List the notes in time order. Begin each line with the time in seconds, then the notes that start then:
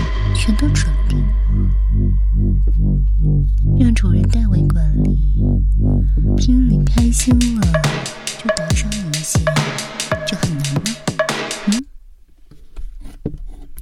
0.07 G1
6.98 kick, closed hi-hat
7.20 closed hi-hat
7.31 kick
7.41 closed hi-hat
7.62 kick, closed hi-hat
7.74 low woodblock
7.84 snare, clap, closed hi-hat
8.06 closed hi-hat
8.27 closed hi-hat
8.49 low woodblock
8.70 kick, closed hi-hat
8.92 closed hi-hat
9.14 closed hi-hat
9.35 kick, closed hi-hat
9.47 low woodblock
9.57 snare, clap, closed hi-hat
9.78 closed hi-hat
10.00 closed hi-hat
10.12 kick, low woodblock
10.43 kick, closed hi-hat
10.64 closed hi-hat
10.76 kick
10.86 closed hi-hat
11.07 kick, closed hi-hat
11.19 low woodblock
11.29 snare, clap, closed hi-hat
11.51 closed hi-hat
11.72 closed hi-hat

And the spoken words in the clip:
全都转给我，让主人代为管理。平日里开心了，就打赏你一些，这很难吗？嗯，